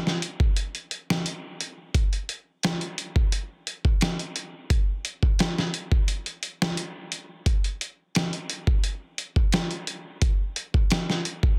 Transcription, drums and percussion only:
0.07 snare soft
0.22 closed hi-hat medium
0.40 kick medium
0.57 closed hi-hat medium
0.75 closed hi-hat soft
0.91 closed hi-hat medium
1.10 snare loud
1.26 closed hi-hat medium
1.61 closed hi-hat medium
1.94 kick loud
1.94 closed hi-hat medium
2.13 closed hi-hat soft
2.29 closed hi-hat medium
2.63 snare loud
2.63 closed hi-hat medium
2.81 closed hi-hat soft
2.98 closed hi-hat medium
3.16 kick medium
3.32 closed hi-hat medium
3.67 closed hi-hat medium
3.85 kick medium
4.01 snare loud
4.01 closed hi-hat medium
4.19 closed hi-hat soft
4.36 closed hi-hat medium
4.70 kick loud
4.70 closed hi-hat medium
5.05 closed hi-hat medium
5.23 kick medium
5.39 snare loud
5.39 closed hi-hat medium
5.58 snare soft
5.74 closed hi-hat medium
5.92 kick medium
6.08 closed hi-hat medium
6.26 closed hi-hat soft
6.43 closed hi-hat medium
6.62 snare loud
6.77 closed hi-hat medium
7.12 closed hi-hat medium
7.46 kick loud
7.46 closed hi-hat medium
7.64 closed hi-hat soft
7.81 closed hi-hat medium
8.15 snare loud
8.15 closed hi-hat medium
8.33 closed hi-hat soft
8.50 closed hi-hat medium
8.67 kick loud
8.84 closed hi-hat medium
9.18 closed hi-hat medium
9.36 kick medium
9.52 snare loud
9.52 closed hi-hat medium
9.71 closed hi-hat soft
9.87 closed hi-hat medium
10.22 kick loud
10.22 closed hi-hat medium
10.56 closed hi-hat medium
10.74 kick medium
10.90 snare loud
10.90 closed hi-hat medium
11.10 snare soft
11.25 closed hi-hat medium
11.43 kick medium

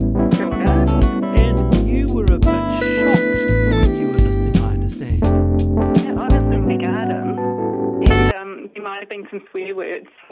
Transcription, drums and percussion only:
0.31 snare loud
0.31 closed hi-hat medium
0.67 closed hi-hat medium
0.87 snare soft
0.87 closed hi-hat soft
1.02 kick medium
1.02 closed hi-hat medium
1.37 kick medium
1.37 closed hi-hat medium
1.57 closed hi-hat soft
1.72 snare loud
1.72 closed hi-hat medium
2.08 closed hi-hat medium
2.28 kick medium
2.43 kick loud
2.43 closed hi-hat medium
2.77 closed hi-hat medium
3.13 snare loud
3.13 closed hi-hat medium
3.48 closed hi-hat medium
3.69 snare soft
3.83 kick medium
3.83 closed hi-hat medium
4.19 kick medium
4.19 closed hi-hat medium
4.54 snare loud
4.54 closed hi-hat medium
4.89 snare soft
4.89 open hi-hat soft
5.24 closed hi-hat medium
5.59 closed hi-hat medium
5.95 snare loud
5.95 closed hi-hat medium
6.30 kick medium
6.30 closed hi-hat medium
8.06 kick loud
8.06 crash loud

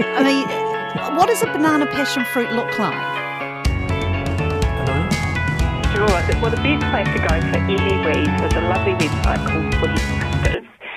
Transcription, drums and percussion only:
3.65 kick loud
3.65 floor tom medium
3.89 floor tom medium
4.02 floor tom medium
4.26 floor tom medium
4.38 floor tom medium
4.50 floor tom medium
4.62 kick loud
4.62 floor tom medium
4.87 floor tom medium
5.11 snare medium
5.11 mid tom medium
5.23 floor tom medium
5.35 floor tom medium
5.48 mid tom medium
5.59 kick medium
5.59 floor tom medium
5.84 kick medium
5.84 floor tom medium
5.96 floor tom medium
6.08 kick medium
6.08 snare medium
6.20 floor tom medium
6.32 kick medium
6.32 floor tom medium
6.44 floor tom medium
6.44 mid tom medium
6.57 floor tom medium
6.81 floor tom medium
7.06 mid tom medium
7.17 floor tom medium
7.29 kick loud
7.29 floor tom medium
7.29 mid tom medium
7.42 mid tom medium
7.54 floor tom medium
7.78 floor tom medium
7.90 floor tom medium
8.14 floor tom medium
8.25 floor tom medium
8.38 floor tom medium
8.51 kick loud
8.51 floor tom medium
8.75 floor tom medium
9.00 snare medium
9.00 mid tom medium
9.12 floor tom medium
9.24 kick medium
9.24 floor tom medium
9.36 mid tom medium
9.47 floor tom medium
9.72 kick medium
9.72 floor tom medium
9.84 floor tom medium
9.97 kick medium
9.97 snare medium
10.09 floor tom medium
10.21 floor tom medium
10.33 floor tom medium
10.33 mid tom medium
10.45 kick medium
10.45 floor tom medium

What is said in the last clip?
I mean, what does a banana passion fruit look like? Alona? Sure. Well, the best place to go for any weeds is a lovely website called Weedbusters.